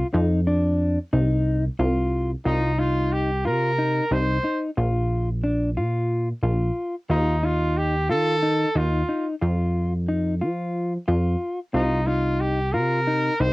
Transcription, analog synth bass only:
0.14 0.98 F2 medium
1.13 1.69 C2 medium
1.79 2.35 C2 medium
2.45 3.47 C2 medium
3.45 4.01 C3 medium
4.11 4.39 C2 medium
4.77 5.78 A#1 loud
5.77 6.33 A#2 medium
6.43 6.71 A#1 medium
7.09 8.11 D#2 medium
8.09 8.65 D#3 medium
8.75 9.03 D#2 medium
9.42 10.43 F2 medium
10.42 10.98 F3 medium
11.08 11.36 F2 medium
11.74 12.75 C2 medium
12.74 13.30 C3 medium
13.40 13.53 C2 medium

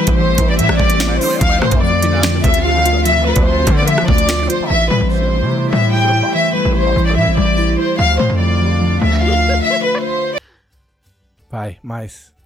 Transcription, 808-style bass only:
0.07 0.37 A1 loud
0.38 0.60 A1 loud
0.59 0.71 A2 loud
0.69 0.79 A1 loud
0.79 1.19 A1 loud
1.41 1.61 D2 loud
1.62 1.71 A2 loud
1.72 2.41 F2 loud
2.44 3.33 D2 loud
3.36 3.66 D2 loud
3.67 3.99 D3 loud
3.98 4.08 F3 medium
4.08 4.48 D2 loud
4.70 4.90 A1 loud
4.90 5.00 A2 loud
5.01 5.43 A1 loud
5.42 5.71 C3 loud
5.73 6.22 A2 loud
6.65 6.95 A1 medium
6.96 7.18 A1 loud
7.16 7.28 A2 loud
7.27 7.37 A1 medium
7.37 7.77 A1 loud
7.99 8.18 D2 loud
8.19 8.29 A2 loud
8.30 8.99 F2 medium
9.01 9.61 D2 loud

